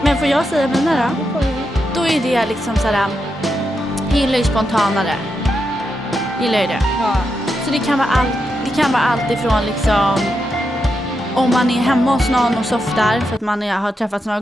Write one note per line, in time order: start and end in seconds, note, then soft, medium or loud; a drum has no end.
0.00 2.73 C3 medium
0.00 2.73 C4 medium
0.05 0.36 F2 loud
0.05 1.40 F3 medium
0.05 8.11 G3 medium
0.05 1.39 G3 medium
0.05 2.73 A3 medium
0.05 1.40 C4 medium
0.05 0.39 D4 medium
0.05 5.41 G4 medium
0.05 2.05 F5 loud
0.05 kick loud
0.05 ride medium
0.10 1.42 F4 medium
0.10 1.43 A4 loud
0.39 0.70 F2 loud
0.39 0.71 C4 medium
0.39 ride soft
0.73 1.04 F2 loud
0.73 1.07 C4 medium
0.73 snare loud
0.73 ride medium
0.73 tambourine medium
1.07 1.52 F2 medium
1.07 1.40 D4 medium
1.07 ride soft
1.39 2.07 G3 medium
1.39 1.74 C4 medium
1.39 2.07 C4 medium
1.39 2.09 F4 medium
1.39 kick loud
1.39 ride medium
1.44 2.10 A4 medium
1.74 2.05 F2 loud
1.74 2.08 D4 medium
1.74 kick loud
1.74 ride soft
2.07 2.39 F2 loud
2.07 2.76 G3 medium
2.07 2.76 C4 medium
2.07 2.42 F4 medium
2.07 2.77 F4 medium
2.07 2.77 A4 medium
2.07 snare loud
2.07 ride medium
2.07 tambourine medium
2.42 2.73 F1 medium
2.42 2.74 D4 medium
2.42 ride soft
2.74 3.06 G1 loud
2.74 4.10 G2 medium
2.74 5.43 D3 medium
2.74 4.11 D3 medium
2.74 4.09 G3 medium
2.74 10.80 A#3 medium
2.74 4.11 A#3 medium
2.74 3.09 D4 loud
2.74 5.43 A4 medium
2.74 3.46 D5 medium
2.74 kick loud
2.74 ride medium
2.79 4.11 D4 loud
2.79 4.12 A4 medium
3.10 3.40 G1 medium
3.10 3.42 C4 medium
3.10 ride soft
3.43 3.74 G1 loud
3.43 3.76 C4 medium
3.43 5.01 D4 medium
3.43 4.08 E5 medium
3.43 snare loud
3.43 ride medium
3.43 tambourine medium
3.77 4.22 G1 medium
3.77 4.10 D4 medium
3.77 ride soft
4.10 4.76 G3 medium
4.10 4.78 A#3 medium
4.10 4.44 C4 medium
4.10 4.78 D4 medium
4.10 4.79 A4 medium
4.10 5.51 D5 medium
4.10 kick medium
4.10 ride medium
4.44 4.75 G1 loud
4.44 4.78 D4 medium
4.44 kick loud
4.44 ride soft
4.77 5.08 G1 loud
4.77 5.45 G3 medium
4.77 5.46 A#3 medium
4.77 5.46 D4 medium
4.77 5.12 E4 medium
4.77 snare loud
4.77 ride medium
4.77 tambourine medium
4.81 5.47 A4 medium
5.11 5.42 A#1 loud
5.11 5.43 D4 medium
5.11 ride soft
5.43 5.75 C2 loud
5.43 6.79 C3 medium
5.43 12.16 C3 medium
5.43 6.79 G3 medium
5.43 6.81 A#3 medium
5.43 5.78 D4 loud
5.43 8.13 G4 medium
5.43 kick loud
5.43 ride medium
5.48 13.37 C4 medium
5.48 6.83 F4 medium
5.48 6.85 A#4 medium
5.48 6.15 A5 loud
5.79 6.09 C2 loud
5.79 6.11 C4 medium
5.79 ride soft
6.12 6.43 C2 loud
6.12 6.45 C4 medium
6.12 6.84 G5 loud
6.12 snare loud
6.12 ride medium
6.12 tambourine medium
6.46 6.92 C2 loud
6.46 6.79 D4 medium
6.46 ride soft
6.80 7.46 G3 medium
6.80 7.48 A#3 medium
6.80 7.13 C4 loud
6.80 7.49 F4 medium
6.80 kick loud
6.80 ride medium
6.84 7.50 A#4 medium
6.84 7.79 A#5 loud
7.14 7.44 C2 loud
7.14 7.48 D4 medium
7.14 kick loud
7.14 ride medium
7.47 7.78 C2 medium
7.47 8.15 G3 medium
7.47 8.16 A#3 medium
7.47 7.81 E4 medium
7.47 8.18 F4 medium
7.47 8.19 A#4 medium
7.47 snare loud
7.47 ride medium
7.47 tambourine medium
7.81 8.11 C2 loud
7.81 8.14 D4 medium
7.81 ride soft
8.13 8.45 D2 loud
8.13 9.49 D3 medium
8.13 10.81 D3 medium
8.13 9.48 F3 medium
8.13 9.50 C4 medium
8.13 8.49 D4 loud
8.13 10.81 F4 medium
8.13 9.71 G4 medium
8.13 8.79 G5 loud
8.13 kick loud
8.13 ride medium
8.18 9.51 D4 loud
8.18 9.51 A#4 medium
8.49 8.79 D2 loud
8.49 8.81 C4 medium
8.49 ride soft
8.82 9.13 D2 loud
8.82 9.16 C4 medium
8.82 snare loud
8.82 ride medium
8.82 tambourine medium
9.16 9.61 D2 loud
9.16 9.49 D4 medium
9.16 9.49 F5 loud
9.16 ride soft
9.49 10.83 F3 medium
9.49 9.83 C4 medium
9.49 10.17 C4 medium
9.49 10.18 D4 medium
9.49 10.19 A#4 medium
9.49 9.86 D5 medium
9.49 kick medium
9.49 ride medium
9.83 10.14 D2 loud
9.83 10.17 D4 medium
9.83 10.20 E5 loud
9.83 kick loud
9.83 ride soft
10.16 10.47 D2 loud
10.16 10.86 C4 medium
10.16 10.86 D4 medium
10.16 10.51 F4 medium
10.16 10.52 F5 loud
10.16 snare loud
10.16 ride medium
10.16 tambourine medium
10.21 10.87 A#4 medium
10.50 10.81 E2 loud
10.50 10.82 D4 medium
10.50 11.86 F5 loud
10.50 ride soft
10.83 11.15 F2 loud
10.83 12.19 F3 medium
10.83 12.18 G3 medium
10.83 13.37 A3 medium
10.83 12.20 C4 loud
10.83 11.17 D4 loud
10.83 12.18 G4 medium
10.83 12.42 C5 medium
10.83 kick loud
10.83 ride medium
10.88 12.21 F4 loud
10.88 12.23 A4 loud
11.17 11.49 F2 loud
11.17 11.50 C4 medium
11.17 ride soft
11.52 11.82 F2 loud
11.52 11.85 C4 medium
11.52 snare loud
11.52 ride medium
11.52 tambourine medium
11.86 12.16 F2 loud
11.86 12.19 D4 medium
11.86 12.19 E5 loud
11.86 ride soft
12.19 12.50 D2 loud
12.19 13.37 D3 medium
12.19 13.37 F#3 medium
12.19 12.86 A3 medium
12.19 12.53 C4 medium
12.19 12.89 C4 medium
12.19 13.37 F#4 medium
12.19 12.88 F#4 medium
12.19 13.17 F#5 loud
12.19 kick medium
12.19 snare medium
12.23 12.91 A4 medium
12.36 snare medium
12.52 12.84 D2 loud
12.52 12.87 D4 medium
12.52 high tom medium
12.70 high tom medium
12.86 13.18 D2 loud
12.86 13.37 A3 medium
12.86 13.37 C4 medium
12.86 13.21 F#4 medium
12.86 13.37 F#4 medium
12.86 mid tom medium
12.91 13.37 A4 medium
13.03 mid tom medium
13.20 13.37 C2 medium
13.20 13.37 D4 medium
13.20 floor tom loud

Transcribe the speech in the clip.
Men får jag säga mina Ja, då? det får du. Då är det liksom såhär, jag gillar ju spontanare. Gillar ju det. Ja. Så det kan vara allt, det kan vara allt ifrån liksom om man är hemma hos någon och softar för att man är, har träffats några